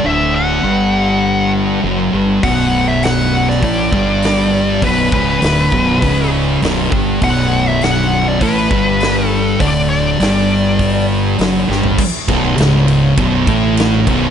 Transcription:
0.04 D1 D2 D3 E5
0.36 F#5
0.63 G1 G2 G3
1.83 F#1 F#2 F#3
2.13 G1 G2 G3
2.43 B0 B1 B2 F#5, kick, open hi-hat
2.88 E5
3.03 F#5, snare, open hi-hat
3.49 D5, snare
3.63 A1 A2 A3 D5, kick, open hi-hat
3.92 G1 G2 G3, kick
4.22 snare, open hi-hat
4.82 B0 B1 B2 B4, kick, open hi-hat
5.12 C#1 C#2 C#3 B4, kick
5.42 D1 D2 D3, snare, open hi-hat
5.72 B0 B1 B2, kick
6.02 C#1 C#2 C#3, kick, open hi-hat
6.62 B0 B1 B2, snare, open hi-hat
6.92 G1 G2 G3, kick
7.22 B0 B1 B2 F#5, kick, open hi-hat
7.67 E5
7.81 F#5, snare, open hi-hat
8.28 D5
8.41 A1 A2 A3 B4, kick, open hi-hat
8.71 G1 G2 G3, kick
9.00 snare, open hi-hat
9.27 A4
9.60 D1 D2 D3 D5, kick, open hi-hat
9.90 D5
10.20 G1 G2 G3, snare, open hi-hat
10.79 kick, open hi-hat
11.39 F#1 F#2 F#3, snare, open hi-hat
11.69 G1 G2 G3, snare
11.83 floor tom
11.98 kick, crash
12.28 B0 B1 B2, kick, ride
12.58 C#1 C#2 C#3, snare, ride
12.88 ride
13.17 B0 B1 B2, kick, ride
13.47 A1 A2 A3, kick, ride
13.77 snare, ride
14.07 B0 B1 B2, kick, ride

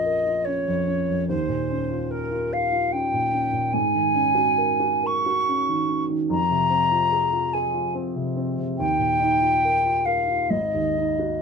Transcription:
Already playing: A#1 F2 C#4 F4 A#4 D#5
0.06 A#4
0.26 F4
0.45 C#4 C#5
0.68 F2
0.88 C#4
1.09 F2
1.28 D#2 C5
1.48 A#2
1.71 C#4
1.91 F4
2.11 A#4
2.32 F4
2.53 A#4 F5
2.72 F4
2.92 C#4 G5
3.13 A#2
3.33 C#4
3.53 A#2
3.73 G#2 G#5
3.95 D#3
4.15 C#4
4.35 F#4
4.58 A#4
4.80 F#4
5.03 A#4 C#6
5.26 F#4
5.49 C#4
5.68 D#3
5.89 C#4
6.10 D#3
6.30 F2 A#5
6.51 C3
6.70 C4
6.92 F4
7.12 G#4
7.33 F4
7.53 G#4 G#5
7.74 F4
7.95 C4
8.16 C3
8.36 C4
8.59 C3
8.77 D#2 G5
8.98 A#2
9.20 D#4
9.41 F4
9.65 A#4
9.86 F4
10.05 A#4 F5
10.28 F4
10.50 G#1 D#5
10.74 D#2
10.97 D#4
11.19 F#4

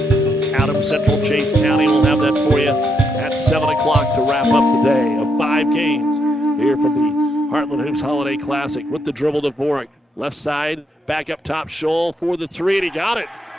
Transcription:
Already playing: G#4 D5
0.10 G4, shekere
0.26 G#4
0.42 G#4, shekere
0.58 G#3, shekere
0.74 D5
0.90 D#5
1.06 G#3 G#4, shekere
1.23 G#4
1.39 G#4, shekere
1.53 D#4 C5, shekere
1.70 G5
1.87 D6, shekere
2.03 C5, shekere
2.20 D6
2.35 D5, shekere
2.50 C4 G4, shekere
2.67 F5
2.83 G5, shekere
2.99 C4, shekere
3.15 C5
3.30 C5, shekere
3.46 D#5, shekere
3.63 A#5
3.79 F5, shekere
3.94 D#5, shekere
4.11 F5
4.27 F5, shekere
4.43 A#3 D4, shekere
4.47 A#4 A#5

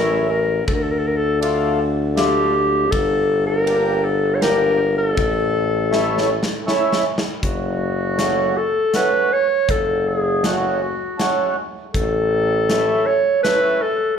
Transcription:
Already playing: A1 E3 C#4 E4 A#4
0.30 A#4
0.67 D2 A4, kick, ride
0.74 A#4
0.83 A4
0.91 A#4
0.99 A4
1.07 A#4
1.17 A4
1.41 A3 D4 F4 A4, ride
2.15 A3 D4 F4 G4, snare, ride
2.91 G1 A4, kick, ride
3.46 A#4
3.65 A#3 D4 G4, ride
4.04 A4
4.35 C#5
4.41 A#3 D4 G4 A#4, snare, ride
4.98 A4
5.17 A1, kick, ride
5.90 A3 C#4 E4, snare
6.18 snare
6.43 snare
6.66 A3 C#4 E4, snare
6.93 snare
7.18 snare
7.43 F#1 F#4, kick, closed hi-hat
8.17 A3 C#4 F#4, snare, closed hi-hat
8.57 A4
8.93 A3 C#4 F#4 B4, snare, closed hi-hat
9.33 C#5
9.69 F#1 A4, kick, closed hi-hat
10.08 G#4
10.43 A3 C#4 F#4, snare, closed hi-hat
10.47 F#4
11.17 A3 C#4 F#4, snare, closed hi-hat
11.94 A1 A4, kick, closed hi-hat
12.68 A3 C#4 E4, snare, closed hi-hat
13.06 C#5
13.43 A3 C#4 E4 B4, snare, closed hi-hat
13.82 A4

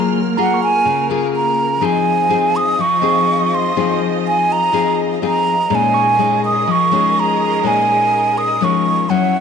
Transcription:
Already playing: F#3 A#3 F4 G#4 A#4 A#5 F6
0.37 A#3 F4 G#4 F#5 A#5
0.54 C#6
0.63 G#5
0.85 C#3
1.10 A#3 F4 G#4
1.36 A#5
1.81 F3 C4 D#4 F4 G#4 D#5 G#5
2.29 C4 D#4 G#4
2.56 D#6
2.79 F3 C#6
3.02 C4 D#4 G#4
3.54 C6
3.76 F3 C4 D#4 G#4
4.27 G#5
4.52 A#5
4.73 F3 C4 D#4 G#4
5.22 C4 D#4 G#4
5.26 A#5
5.70 A#2 G#3 C#4 D#4 G#4 A#4 D#5
5.75 G#5
5.94 C#6
6.18 G#3 C#4 D#4
6.45 D#6
6.67 F3 C#6
6.91 G#3 C#4 D#4
7.20 A#5
7.63 A#2 G#3 C#4 D#4 G#5
8.38 D#6
8.61 F3 G#3 C#4 D#4 C#6
9.09 F#3 C#4 E4 C#5 E5 F#5

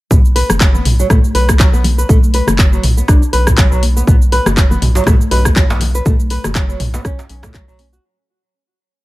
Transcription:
0.11 B1 B3, kick, mid tom, high conga, cabasa
0.25 cabasa
0.36 B4, open hi-hat
0.49 F#1, cross-stick, high conga, low conga, cabasa
0.61 F#3, kick, clap, cabasa
0.74 B3, high conga, low conga, cabasa
0.85 B1, mid tom, open hi-hat
1.00 F#3, cabasa
1.10 B1 A3, kick, cross-stick, mid tom, high conga, cabasa
1.24 cabasa
1.34 B1 B4, open hi-hat
1.49 kick, cross-stick, high conga, cabasa
1.60 F#3, kick, clap, cabasa
1.73 B1 B3, cabasa
1.84 open hi-hat, high conga, low conga
1.98 B4, cabasa
2.09 B1 A3, kick, mid tom, high conga, cabasa
2.23 cabasa
2.34 B4, open hi-hat
2.47 F#1, cross-stick, high conga, low conga, cabasa
2.59 F#3, kick, clap, cabasa
2.73 F#3, high conga, cabasa
2.83 B1, mid tom, open hi-hat
2.97 B3, cabasa
3.08 B1 D4, kick, cross-stick, cabasa
3.23 cabasa
3.33 B1 B4, open hi-hat
3.47 kick, cross-stick, mid tom, cabasa
3.58 F#3, kick, clap, cabasa
3.72 B1 F#3, cabasa
3.83 open hi-hat, high conga
3.97 B3, cabasa
4.07 B1 B3, kick, mid tom, high conga, cabasa
4.22 cabasa
4.32 B4, open hi-hat
4.46 F#1, cross-stick, high conga, djembe tone, low conga, cabasa
4.57 F#3, kick, clap, cabasa
4.71 B3, high conga, low conga, cabasa
4.82 B1, mid tom, open hi-hat, djembe tone
4.95 F#3, djembe slap, cabasa
5.06 B1 A3, kick, cross-stick, mid tom, high conga, djembe tone, cabasa
5.21 cabasa
5.31 B1 B4, open hi-hat, djembe tone
5.45 kick, cross-stick, high conga, cabasa
5.56 F#3, kick, clap, djembe tone, cabasa
5.70 B1 B3, djembe slap, cabasa
5.80 open hi-hat, high conga, low conga
5.95 B4, cabasa
6.05 B1 A3, kick, mid tom, high conga, cabasa
6.20 cabasa
6.30 B4, open hi-hat
6.44 F#1, cross-stick, high conga, djembe tone, low conga, cabasa
6.55 F#3, kick, clap, cabasa
6.69 F#3, high conga, cabasa
6.80 B1, mid tom, open hi-hat, djembe tone
6.94 B3, djembe slap, cabasa
7.05 B1 C#4, kick, cross-stick, cabasa
7.19 djembe slap, cabasa
7.29 B1 C#4, open hi-hat
7.43 A3, kick, cross-stick, mid tom, djembe slap, djembe tone, cabasa
7.54 F#3, kick, clap, cabasa
7.68 B1 F#3, cabasa
7.79 C#4, open hi-hat, high conga
7.93 F#4, cabasa

